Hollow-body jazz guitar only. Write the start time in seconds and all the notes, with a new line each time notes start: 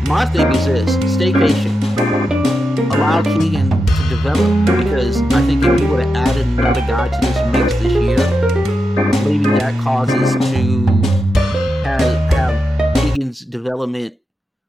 0.39 D#4 D#5
0.87 C4 C5
1.35 C#4 C#5
2.31 D4 D5
2.78 A#3 A#4
3.26 D4 D5
4.38 G#3 G#4
4.68 F#3 F#4
4.86 G3 G4
5.15 A#2 A#3
5.34 C#3 C#4
5.64 F3 F4
5.81 G3 G4
6.65 F#5
6.77 G5
6.88 A#4
6.99 C#5
7.12 F5
7.24 G5
7.36 D#5
7.48 C#5
7.60 B4
7.72 C5
7.85 F4
7.95 G#4
8.08 C5
8.20 D5
8.32 C5
8.43 A#4
8.56 G4
8.68 G#4
11.37 D5
11.54 C5
11.84 D5
12.01 D#5
12.33 C#5
12.49 D5
12.80 D#5
12.98 C#5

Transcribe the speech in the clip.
My thing is this stay patient. Allow Keegan to develop because I think if you would have added another guy to this mix this year, maybe that causes to have have Keegan's development